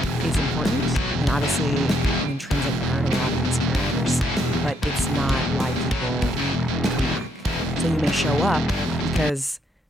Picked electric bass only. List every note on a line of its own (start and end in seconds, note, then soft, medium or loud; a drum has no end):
0.03 0.17 E1 medium
0.18 0.33 E1 medium
0.34 0.48 E1 medium
0.49 0.64 E1 medium
0.64 0.80 E1 medium
0.81 0.95 E1 medium
0.96 1.10 B1 medium
1.11 1.26 E1 medium
1.27 1.40 E1 medium
1.40 1.56 F#1 medium
1.57 1.72 E1 medium
1.72 1.88 E1 medium
1.88 2.03 E1 medium
2.04 2.19 E1 medium
2.21 muted picked electric bass stroke soft
2.51 2.66 E1 medium
2.67 2.82 E1 medium
2.83 3.12 E1 medium
3.14 3.28 F#1 medium
3.29 3.44 E1 medium
3.45 3.59 E1 medium
3.61 3.74 E1 medium
3.75 3.90 G1 medium
3.92 4.06 E1 medium
4.07 4.20 E1 medium
4.21 4.36 E1 medium
4.39 4.52 E1 medium
4.53 4.67 E1 medium
4.69 muted picked electric bass stroke soft
4.83 4.98 F#1 medium
4.99 5.13 E1 medium
5.16 5.29 E1 medium
5.30 5.44 E1 medium
5.46 5.60 E1 medium
5.62 5.76 E1 medium
5.77 5.91 E1 medium
5.91 6.06 B1 medium
6.08 6.22 E1 medium
6.22 6.37 E1 medium
6.38 6.52 F#1 medium
6.54 6.68 E1 medium
6.69 6.83 E1 medium
6.85 6.98 E1 medium
6.99 7.14 E1 medium
7.16 muted picked electric bass stroke soft
7.45 7.60 E1 medium
7.62 7.76 E1 medium
7.78 8.06 E1 medium
8.08 8.23 F#1 medium
8.24 8.38 E1 medium
8.39 8.54 E1 medium
8.55 8.69 E1 medium
8.69 8.84 G1 medium
8.86 9.00 E1 medium
9.00 9.15 E1 medium
9.16 9.30 E1 medium